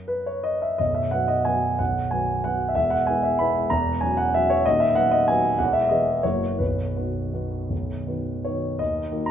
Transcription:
grand piano
Already playing: F#2 F#3 C#4 F#4 A#4
0.08 B4
0.26 C#5
0.44 D#5
0.62 E5
0.78 B0 B1 D#5
0.95 E5
1.11 F#3 B3 F#4 F#5
1.28 D#5
1.45 F#3 B3 F#4 G#5
1.79 B0 B1 F#5
2.11 F#3 B3 F#4 G#5
2.44 F#3 B3 F#4 F#5
2.68 E5
2.75 E1 E2 E5
2.90 F#5
3.07 G#3 B3 E4 G#5
3.23 E5
3.39 G#3 B3 E4 B5
3.70 E1 E2 A#5
4.01 F#3 C#4 F#4 G#5
4.17 F#5
4.34 F#3 C#4 F#4 E5
4.50 C#5
4.66 D#1 D#2 D#5
4.80 E5
4.95 F#3 B3 F#4 F#5
5.11 D#5
5.28 F#3 B3 F#4 G#5
5.58 E1 E2 F#5
5.73 E5
5.89 E3 B3 G#4 D#5
6.23 F#1 F#2 E3 A#3 F#4 C#5
6.59 B0 B1 B4
6.96 D#3 B3 F#4
7.33 D#3 B3 F#4
7.70 B0 B1
8.07 D#3 B3 F#4
8.44 D#3 B3 F#4 C#5
8.79 D#2 D#5
9.12 D#3 A#3 F#4
9.26 A#5

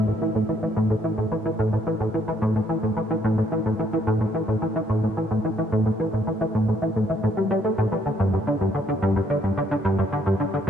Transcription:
analog synth bass
0.08 A2
0.22 E3
0.35 A2
0.49 E3
0.63 E3
0.77 A2
0.90 A2
1.04 E3
1.18 A2
1.32 E3
1.45 E3
1.59 A2
1.73 A2
1.87 E3
2.00 A2
2.14 E3
2.28 E3
2.42 A2
2.56 A2
2.69 E3
2.83 A2
2.97 E3
3.10 E3
3.24 A2
3.38 A2
3.52 E3
3.66 A2
3.79 E3
3.93 E3
4.07 A2
4.21 A2
4.34 E3
4.48 A2
4.62 E3
4.76 E3
4.90 A2
5.03 A2
5.17 E3
5.31 A2
5.45 E3
5.58 E3
5.72 A2
5.86 A2
6.00 E3
6.13 A2
6.27 E3
6.41 E3
6.55 A2
6.68 A2
6.82 E3
6.96 A2
7.10 E3
7.23 A2
7.37 G3
7.51 G3
7.64 A3
7.78 A2
7.92 E3
8.06 D3
8.20 G2
8.33 G2
8.47 D3
8.61 G2
8.75 D3
8.89 D3
9.02 G2
9.16 G2
9.30 D3
9.44 G2
9.57 D3
9.71 D3
9.85 G2
9.99 G2
10.13 D3
10.26 G2
10.40 D3
10.54 D3

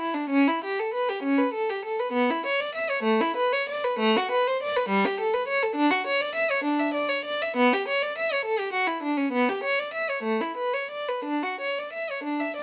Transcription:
violin
Already playing: E4
0.14 D4
0.30 C#4
0.48 E4
0.64 G4
0.80 A4
0.94 B4
1.09 G4
1.23 C#4
1.38 B4
1.54 A4
1.70 G4
1.85 A4
2.00 B4
2.13 B3
2.30 E4
2.46 C#5
2.60 D5
2.75 E5
2.90 C#5
3.03 A3
3.21 E4
3.37 B4
3.53 C#5
3.69 D5
3.85 B4
3.99 A3
4.17 F#4
4.31 B4
4.47 C5
4.62 D5
4.77 B4
4.89 G3
5.05 G4
5.20 A4
5.33 B4
5.48 C#5
5.63 A4
5.76 D4
5.91 F#4
6.07 C#5
6.21 D5
6.35 E5
6.50 C#5
6.64 D4
6.80 E5
6.94 D5
7.09 C#5
7.25 D5
7.42 E5
7.57 B3
7.73 G4
7.88 C#5
8.03 D5
8.18 E5
8.33 C#5
8.45 A4
8.59 G4
8.73 F#4
8.87 E4
9.03 D4
9.17 C#4
9.32 B3
9.49 G4
9.64 C#5
9.79 D5
9.94 E5
10.09 C#5
10.23 A3
10.41 E4
10.57 B4
10.74 C#5
10.91 D5
11.08 B4
11.25 D4
11.43 F#4
11.61 C#5
11.79 D5
11.93 E5
12.10 C#5
12.24 D4
12.40 E5
12.57 D5

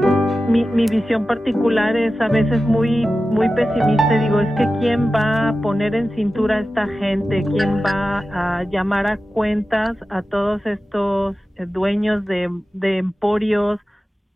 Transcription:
grand piano
0.02 G2 B3 G4
1.54 G3 B3 D4
2.29 D2 D5
2.68 A2
3.04 F#3 E5
3.41 F#5
3.51 E5
3.61 D5
3.70 E5
3.80 D3 F#5
3.99 A5
4.19 A3
4.57 G2 G5
4.98 D3
5.41 D4
6.35 B3
6.86 G4
7.20 G2
7.29 D3
7.37 G3
7.45 D4
7.53 B4
7.61 G5

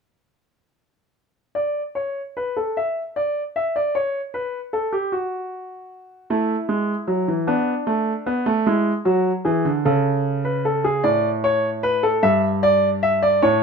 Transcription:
grand piano
1.55 D5
1.95 C#5
2.37 B4
2.57 A4
2.77 E5
3.16 D5
3.56 E5
3.76 D5
3.95 C#5
4.34 B4
4.73 A4
4.93 G4
5.12 F#4
6.30 A3 E4
6.69 G#3
7.07 F#3
7.28 E3
7.47 B3 D4
7.87 A3
8.26 B3
8.46 A3
8.66 G#3 E4
9.05 F#3 F#4
9.45 E3 G#4
9.65 D3
9.85 C#3 A4
10.45 B4
10.65 A4
10.84 G#4
11.04 A2 D5
11.44 C#5
11.83 B4
12.03 A4
12.23 G2 E5
12.63 D5
13.03 E5
13.22 D5
13.42 A2 C#5

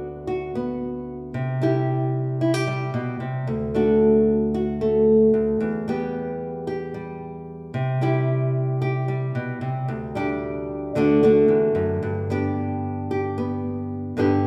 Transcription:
nylon-string guitar
Already playing: D2 B3 D4 F#4
0.27 F#4
0.55 B3
1.34 C3
1.61 G3 E4 G4
2.41 E4
2.54 G4
2.67 G3
2.94 B2
3.20 C3
3.47 D2
3.74 A3 D4 F#4
4.54 F#4
4.81 A3
5.34 D2
5.60 E2
5.88 G3 B3 G4
6.67 G4
6.94 G3
7.74 C3
8.01 G3 E4 G4
8.82 G4
9.08 G3
9.35 B2
9.61 C3
9.88 D2
10.15 G3 D4 G4
10.95 D2 D3 A3 D4 F#4
11.23 A3 D4 F#4
11.48 E2
11.75 F#2
12.03 G2
12.30 B3 D4 G4
13.11 G4
13.38 B3
14.17 G2 D3 B3 D4 G4

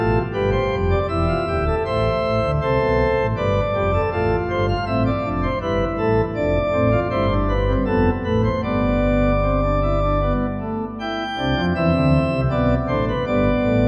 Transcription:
pipe organ
Already playing: A1 A2 F4 A4
0.33 G1 G2 G4 B4
0.52 C5
0.71 F1 F2
0.90 D5
1.09 E1 E2 E4 E5
1.28 F4
1.48 D1 D2 G4
1.66 A4
1.86 A1 A2 C5 E5
2.23 A1 A2
2.42 D2 D3
2.61 C2 C3 A4 C5
2.80 B1 B2
3.17 A1 A2
3.37 G1 G2 B4 D5
3.74 F1 F2 G4
3.93 A4
4.12 A1 A2 F4 A4
4.50 G1 G2 C5
4.69 F5
4.87 A1 A2 C4 E5
5.06 D5
5.24 F1 F2 D4
5.43 C5
5.61 G1 G2 E4 B4
5.98 A1 A2 A4
6.35 F1 F2 D4 D5
6.73 A1 A2 C4
6.92 F4
7.11 G1 G2 E4 C5
7.30 D4
7.49 B4
7.68 C4
7.86 F1 F2 B3 A4
8.24 A1 A2 A3 B4
8.44 C5
8.63 G1 G2 B3 D5
9.43 C4
9.63 D4
9.82 E4
10.03 D4
10.22 B3
10.61 A3
11.00 E4 G5
11.37 C2 C3 D4
11.56 F2 F3
11.76 E2 E3 C4 E5
11.94 D2 D3
12.32 C2 C3
12.51 B1 B2 B3 D5
12.88 A1 A2 D4 C5
13.08 B4
13.27 G1 G2 B3 D5
13.64 A1 A2

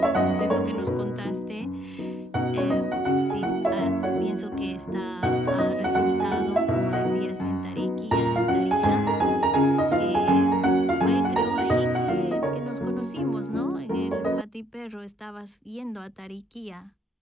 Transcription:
upright piano
0.03 C#5 E5
0.15 F#2 F#3 B3 D#4 D#5 F#5
0.39 B4 D#5
0.50 F#2 G#3 A#3 D#4 A#4 C#5
0.75 F#4 A#4
0.87 B2 D#4 F#4 B4
1.24 F#3 B3 D#4
1.60 F#2
1.98 F#3 B3 D#4
2.34 B2 D#4 F#4 F#5
2.57 C#4 C#5
2.70 F#3 B3 D#4 D#5
2.92 F#4 F#5
3.05 C#3 F#4 F#5
3.30 G#4 G#5
3.42 F#3 A#3 E4 F#4 F#5
3.65 E4 C#5 E5
3.79 F#2 A#3
4.03 F#4 C#5 F#5
4.15 F#3 A#3 E4
4.52 C#2
4.87 F#3 A#3 E4
5.23 B2 D#4 F#4 F#5
5.47 C#4 C#5
5.58 F#3 B3 D#4 D#5
5.84 F#4 F#5
5.95 F#2 A#3 F#4 F#5
6.20 G#4 G#5
6.32 G#3 A#3 E4 F#4 F#5
6.56 E4 E5
6.68 B2 D#4
6.93 F#4 D#5 F#5
7.04 F#3 B3 D#4
7.40 F#2
7.76 F#3 B3 D#4
8.11 A#2 A#4 A#5
8.36 F4 F5
8.48 F#3 C#4 F#4 F#5
8.71 G#4 G#5
8.83 G#2 C4 G#4 G#5
9.07 A#4 A#5
9.20 F#3 C4 D#4 G#4 G#5
9.43 A#4 A#5
9.54 C#3 F4 G#4 G#5
9.78 D#4 D#5
9.91 F3 B3 D#4 F4 F5
10.15 G#4 G#5
10.28 F#2 A#3 G#4 G#5
10.52 A#4 A#5
10.64 F#3 A#3 C#4 F#4 F#5
10.89 F4 F5
11.01 F#2 A#3 G#4 G#5
11.25 F#4 F#5
11.36 E3 A#3 C#4 A#4 A#5
11.58 F#4 F#5
11.70 B2 D#4 D#5
11.95 F#4 F#5
12.08 D#3 F#3 A#3 F4 F5
12.31 D#4 D#5
12.43 C#3 C#4 A#4 C#5
12.81 F#3 A#3
13.16 C#3 F4
13.53 F3 G#3 C#4
13.89 F#2 A#3 F#4 A#4
14.11 A#4 C#5
14.24 F#3 A#3 C#4 B4 D#5

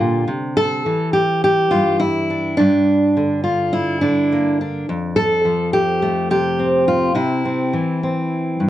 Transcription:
steel-string acoustic guitar
Already playing: D3 F4 G4
0.00 A#2
0.28 C3
0.57 A4
0.86 E3
1.13 G4
1.44 G4
1.71 G2 F4
2.00 E4
2.30 D4
2.57 G2 D4
3.17 D3
3.44 F4
3.73 E4
4.01 D3 D4
4.32 A#3
4.61 D4
4.89 F2
5.16 A4
5.45 F3
5.73 G4
6.02 A3
6.30 C3 G4
6.59 C4
6.88 F4
7.15 C3 E4
7.45 C4
7.73 E3
8.03 C4
8.60 G2

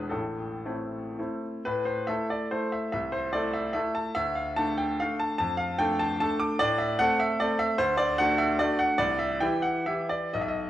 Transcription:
grand piano
Already playing: E1 E2 G#3 D4 E4 B4
0.09 A1 A2 A4
0.66 A3 C4 E4
1.19 A3 C4 E4
1.65 A2 B4
1.86 C5
2.07 A3 E4 A4 E5
2.30 D5
2.51 A3 E4 A4 C5
2.72 E5
2.92 C2 E5
3.12 C5
3.33 A3 E4 A4 D5
3.53 E5
3.73 A3 E4 A4 E5
3.95 A5
4.15 D2 E5
4.35 F5
4.57 A3 D4 A4 A5
4.78 G5
5.00 A3 D4 A4 F5
5.20 A5
5.38 F2 A5
5.57 F5
5.79 A3 D4 A4 G5
6.00 A5
6.20 A3 D4 A4 A5
6.39 D6
6.59 A2 D5
6.78 E5
6.99 A3 C4 A4 F#5
7.19 E5
7.40 A3 C4 A4 D5
7.59 E5
7.78 D2 C5
7.97 D5
8.18 A3 D4 F#4 F#5
8.38 E5
8.59 A3 D4 F#4 D5
8.79 F#5
8.98 C2 D5
9.19 E5
9.40 E3 E4 G4 G5
9.62 F#5
9.86 E3 E4 G4 E5
10.09 D5
10.33 B1 D#5
10.41 E5
10.48 D#5

